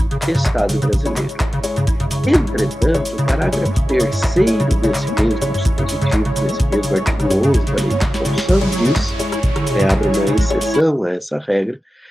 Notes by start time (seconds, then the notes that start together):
Already playing: C#5
0.11 C#3, closed hi-hat
0.22 C#3, clap, open hi-hat, cabasa
0.35 C#3, closed hi-hat, mid tom, cabasa
0.46 kick, clap, closed hi-hat, cabasa
0.58 F#3, closed hi-hat, cabasa
0.69 C#3, open hi-hat, cabasa
0.82 C#3, closed hi-hat, cabasa
0.93 C#3 G#3 E4 C#5, kick, closed hi-hat, cabasa
1.05 G#3 E4 C#5, closed hi-hat, cabasa
1.16 C#3, clap, open hi-hat, cabasa
1.29 closed hi-hat, cabasa
1.40 E4, kick, clap, closed hi-hat, cabasa
1.53 C#3, closed hi-hat
1.64 G#3 E4 C#5, open hi-hat, cabasa
1.76 C#3, closed hi-hat, mid tom, cabasa
1.87 E4, kick, closed hi-hat, cabasa
2.00 C#3, closed hi-hat, mid tom
2.11 C#3, open hi-hat, cabasa
2.24 C#4, closed hi-hat, mid tom, cabasa
2.34 C#3, kick, clap, closed hi-hat, cabasa
2.47 E4, closed hi-hat
2.58 C#3, open hi-hat, cabasa
2.71 closed hi-hat, cabasa
2.82 E4, kick, closed hi-hat, cabasa
2.94 C#3 G#3 E4 C#5, closed hi-hat, cabasa
3.05 open hi-hat, cabasa
3.18 C#3, closed hi-hat, cabasa
3.29 E4, kick, clap, closed hi-hat, cabasa
3.42 C#3, cross-stick, closed hi-hat
3.53 C#3 G#3 E4 C#5, open hi-hat, cabasa
3.65 C#4, closed hi-hat, mid tom, cabasa
3.76 C#3, kick, closed hi-hat, cabasa
3.89 E4, closed hi-hat
4.00 C#3, open hi-hat, cabasa
4.13 closed hi-hat, mid tom, cabasa
4.23 E4, kick, clap, closed hi-hat, cabasa
4.36 C#3, closed hi-hat
4.47 G#3 E4 C#5, open hi-hat, cabasa
4.60 C#3, closed hi-hat, cabasa
4.71 E4, kick, closed hi-hat, riser, cabasa
4.83 C#3 G#3 E4 C#5, closed hi-hat, cabasa
4.94 C#3, clap, open hi-hat, cabasa
5.07 C#4, closed hi-hat, cabasa
5.18 C#3, kick, clap, closed hi-hat, cabasa
5.31 E4, closed hi-hat
5.42 C#3 G#3 E4 C#5, open hi-hat, cabasa
5.54 closed hi-hat, mid tom, cabasa
5.65 E4, kick, closed hi-hat, cabasa
5.78 C#3, closed hi-hat, mid tom
5.89 open hi-hat, cabasa
6.02 C#3, closed hi-hat, mid tom, cabasa
6.12 E4, kick, clap, closed hi-hat, cabasa
6.25 C#3, closed hi-hat
6.36 C#3, open hi-hat, cabasa
6.49 C#4, closed hi-hat, cabasa
6.60 C#3, kick, closed hi-hat, cabasa
6.72 G#3 E4 C#5, closed hi-hat, cabasa
6.83 C#3, open hi-hat, cabasa
6.96 closed hi-hat, cabasa
7.07 E4, kick, clap, closed hi-hat, cabasa
7.20 C#3, cross-stick, closed hi-hat, cabasa
7.30 G#3 E4 C#5, mid tom, open hi-hat, cabasa
7.43 C#3, closed hi-hat, mid tom, cabasa
7.54 E4, kick, closed hi-hat, cabasa
7.67 C#3, closed hi-hat, cabasa
7.78 C#3, snare, open hi-hat, cabasa
7.90 C#4, closed hi-hat, mid tom, cabasa
8.01 C#3, kick, snare, clap, closed hi-hat, cabasa
8.14 E4, snare, closed hi-hat, cabasa
8.25 C#3 G#3 E4 C#5, open hi-hat, cabasa
8.38 snare, closed hi-hat, cabasa
8.49 C#3 G#3 E4 C#5, kick, closed hi-hat, downlifter, cabasa
8.58 C#3 G#3 E4 G#4 C#5, closed hi-hat
8.72 F#3, open hi-hat, cabasa
8.76 G#5
8.85 C#3, closed hi-hat, cabasa
8.96 G#3, kick, clap, closed hi-hat, mid tom, cabasa
9.09 closed hi-hat
9.19 G#3 E4 C#5, open hi-hat, cabasa
9.32 E4, cross-stick, closed hi-hat, cabasa
9.43 B2, kick, closed hi-hat, cabasa
9.56 D3, cross-stick, closed hi-hat
9.67 B2, open hi-hat, cabasa
9.79 C#3, closed hi-hat, mid tom, cabasa
9.90 C#3, kick, clap, closed hi-hat, cabasa
10.03 C#3, closed hi-hat
10.14 F#3, open hi-hat, cabasa
10.27 C#3, closed hi-hat, cabasa
10.38 G#3, kick, closed hi-hat, cabasa
10.50 G#3 E4 C#5, closed hi-hat
10.61 open hi-hat, cabasa
10.74 E4, closed hi-hat, cabasa